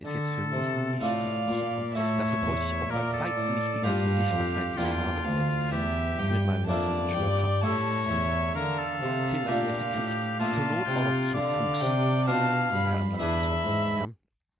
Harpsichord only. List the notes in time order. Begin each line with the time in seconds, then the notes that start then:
0.05 D3
0.52 C3
1.01 A2 A3 F4 A4
1.48 A#2
1.95 A2 A3 E4 A4
2.42 E2
2.89 A#2
3.37 A2
3.83 G2 A#3 D4 F4
4.30 F2
4.78 E2 A#3 D4 F4
5.25 D2
5.71 E2
6.19 G2
6.68 F2 A#3 D4 E4
7.16 G2
7.63 A2 A3 E4 G4
8.09 E2
8.55 D3
9.01 C3
9.48 A#2 A3 D4 F4
9.94 A2
10.40 A#2 A3 D4 F4
10.87 C3
11.35 D3
11.82 C3
12.27 B2 B3 D4 F4
12.73 G2
13.19 E2 B3 D4 G#4
13.65 G#2